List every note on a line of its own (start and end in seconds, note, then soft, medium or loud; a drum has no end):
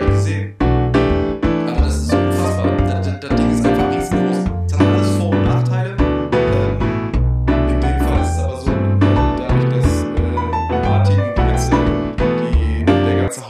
0.00 0.17 E3 medium
0.00 0.16 A3 medium
0.00 0.17 D4 medium
0.00 0.17 G4 medium
0.07 0.39 G2 medium
0.28 0.35 D4 soft
0.28 0.35 A4 soft
0.60 1.06 B1 medium
0.60 0.83 E3 medium
0.60 0.83 A3 medium
0.60 0.83 D4 medium
0.60 0.83 F#4 medium
0.94 1.29 E3 loud
0.94 1.30 A3 loud
0.94 1.30 D4 loud
0.94 1.29 G4 loud
1.09 1.27 E2 medium
1.28 muted upright bass stroke soft
1.43 1.68 E3 medium
1.43 1.75 E3 medium
1.43 1.68 A3 medium
1.43 1.68 D4 medium
1.43 1.67 E4 loud
1.78 2.12 D2 medium
1.78 1.86 D4 soft
1.78 1.86 A4 soft
2.09 2.75 F#2 medium
2.09 2.47 C3 medium
2.09 2.47 F3 medium
2.09 2.47 A#3 medium
2.09 2.47 D4 medium
2.09 2.43 D5 medium
2.44 2.77 D#5 medium
2.64 2.86 C3 medium
2.64 2.86 F3 medium
2.64 2.86 A#3 medium
2.64 2.86 D4 medium
2.78 3.09 F#2 medium
2.78 3.75 F5 medium
2.98 3.04 A#3 soft
2.98 3.04 F4 soft
3.30 3.75 A#1 medium
3.30 3.53 C3 medium
3.30 3.53 F3 medium
3.30 3.53 A#3 medium
3.30 3.53 D4 medium
3.64 3.99 C3 loud
3.64 3.99 F3 medium
3.64 3.99 A#3 medium
3.64 3.99 D4 loud
3.79 3.96 F#2 medium
3.79 4.42 F#5 medium
3.98 muted upright bass stroke soft
4.11 4.37 C3 medium
4.11 4.37 F3 medium
4.11 4.43 F#3 medium
4.11 4.37 A#3 medium
4.11 4.37 D4 medium
4.46 4.80 F2 medium
4.46 4.56 A#3 soft
4.46 4.56 F4 soft
4.80 5.43 G2 medium
4.80 5.15 B2 loud
4.80 5.16 E3 loud
4.80 5.16 A3 loud
4.80 5.16 D4 loud
5.32 5.55 B2 medium
5.32 5.55 E3 medium
5.32 5.55 A3 medium
5.32 5.55 D4 medium
5.46 5.77 B2 medium
5.67 5.74 A3 soft
5.67 5.73 B3 soft
5.98 6.44 D2 medium
5.98 6.22 B2 medium
5.98 6.22 E3 medium
5.98 6.22 A3 medium
5.98 6.22 D4 medium
6.32 6.68 B2 loud
6.32 6.68 E3 loud
6.32 6.68 A3 loud
6.32 6.68 B3 loud
6.47 6.78 G1 medium
6.80 7.11 A1 medium
6.80 7.06 B2 medium
6.80 7.06 E3 medium
6.80 7.06 A3 medium
6.80 7.06 E4 loud
7.14 7.48 B1 medium
7.14 7.24 A3 soft
7.14 7.24 B3 soft
7.47 8.12 C2 medium
7.47 7.84 B2 medium
7.47 7.84 E3 medium
7.47 7.84 A3 medium
7.47 7.84 D4 medium
7.47 7.83 E5 medium
7.83 8.15 F#5 medium
8.00 8.23 B2 medium
8.00 8.23 E3 medium
8.00 8.23 A3 medium
8.00 8.23 D4 medium
8.15 8.47 E2 medium
8.15 9.14 G5 medium
8.34 8.42 A3 soft
8.34 8.42 B3 soft
8.67 9.12 G2 medium
8.67 8.90 B2 medium
8.67 8.91 E3 medium
8.67 8.91 A3 medium
8.67 8.91 C4 medium
9.01 9.37 B2 loud
9.01 9.37 E3 medium
9.01 9.37 A3 medium
9.01 9.37 D4 loud
9.16 9.33 C2 medium
9.16 9.80 A5 medium
9.34 muted upright bass stroke soft
9.49 9.76 B2 medium
9.49 9.81 C3 loud
9.49 9.75 E3 medium
9.49 9.76 A3 medium
9.49 9.76 B3 medium
9.83 10.01 E2 medium
9.83 10.52 B2 medium
9.83 10.52 E3 medium
9.83 10.52 A3 medium
9.83 10.52 D4 medium
10.17 10.81 E2 medium
10.37 10.51 B5 medium
10.53 10.70 A5 loud
10.69 10.93 B2 medium
10.69 10.92 E3 medium
10.69 10.92 A3 medium
10.69 10.92 B3 medium
10.69 10.86 F#5 medium
10.83 11.15 G2 medium
10.83 11.03 G5 medium
11.04 11.11 A3 soft
11.04 11.11 B3 soft
11.04 11.19 B4 medium
11.18 11.36 D5 medium
11.36 11.82 B1 medium
11.36 11.60 B2 medium
11.36 11.60 E3 medium
11.36 11.60 A3 medium
11.36 11.60 E4 medium
11.36 11.53 F#5 medium
11.54 11.71 G5 medium
11.71 12.07 B2 medium
11.71 12.06 E3 medium
11.71 12.06 A3 loud
11.71 12.07 D4 loud
11.71 11.81 B5 medium
11.86 12.03 E2 medium
12.04 muted upright bass stroke soft
12.18 12.44 B2 medium
12.18 12.50 E3 loud
12.18 12.44 E3 medium
12.18 12.45 A3 medium
12.18 12.44 B3 loud
12.53 12.86 D2 medium
12.53 12.63 A3 soft
12.53 12.63 E4 soft
12.86 13.28 F#2 medium
12.86 13.23 C3 loud
12.86 13.23 F3 loud
12.86 13.23 A#3 loud
12.86 13.23 D4 loud